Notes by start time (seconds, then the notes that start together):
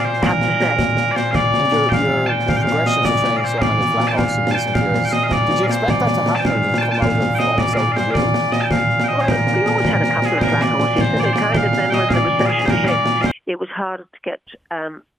Already playing: A#2
0.04 C5
0.13 C5, snare
0.23 A#4, concert bass drum, snare
0.41 snare
0.61 snare
0.79 concert bass drum, snare
0.97 snare
1.11 D5
1.16 C5, snare
1.31 D5 F5, concert bass drum, snare
1.54 snare
1.64 snare
1.72 snare
1.82 snare
1.89 F5 G5, concert bass drum, snare
2.26 G5 A5
2.40 snare
2.49 F5, concert bass drum, snare
2.56 G5
2.61 F5
2.67 snare
2.86 D#5, snare
3.05 D5, concert bass drum, snare
3.24 snare
3.37 D5 F5
3.44 C5
3.58 D5 F5, concert bass drum, snare
3.81 snare
3.91 snare
4.00 snare
4.08 G5 A5, snare
4.17 F5, concert bass drum, snare
4.47 snare
4.51 G5 A5
4.66 snare
4.74 F5, concert bass drum, snare
4.94 snare
5.05 G5
5.09 D#5 F5, snare
5.24 D#5 F5
5.31 D5, concert bass drum, snare
5.51 snare
5.63 D5 F5
5.69 C5, snare
5.88 D5, concert bass drum, snare
6.07 snare
6.17 snare
6.26 snare
6.35 A5, snare
6.40 G5
6.45 F5, concert bass drum, snare
6.74 A5, snare
6.81 G5
6.91 A5, snare
6.95 G5
7.01 F5, concert bass drum, snare
7.21 snare
7.35 D#5 G5
7.40 snare
7.58 D5, concert bass drum, snare
7.74 D5 F5, snare
7.92 C5 F5
7.97 snare
8.11 D5 F5
8.15 concert bass drum, snare
8.34 snare
8.43 snare
8.52 D#5, snare
8.61 G5 A5, snare
8.71 F5, concert bass drum, snare
8.90 snare
9.00 snare
9.04 G5
9.08 D#5
9.19 C5, snare
9.28 A#4, concert bass drum, snare
9.47 snare
9.66 snare
9.85 concert bass drum, snare
10.04 snare
10.22 G#4, snare
10.38 A#4 C5, concert bass drum, snare
10.61 D5, snare
10.80 snare
10.98 C5, concert bass drum, snare
11.17 D5, snare
11.24 C5
11.33 D5, snare
11.53 F5 G5, concert bass drum, snare
11.73 snare
11.83 snare
11.90 D#5 G5, snare
12.09 F5, concert bass drum, snare
12.13 D5
12.39 snare
12.46 G#4 F5
12.58 snare
12.66 C5, concert bass drum, snare
12.70 A#4
12.85 D5 F5, snare
13.06 snare
13.21 F5, concert bass drum, snare
13.26 C5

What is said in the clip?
have to say. And your your progression to train so many flat horses in recent years, did you expect that to happen, or did it come out of almost out of the blue? Well, we always had a couple of flat mm. horses, and it kind of then when the recession hit, it was harder to get um,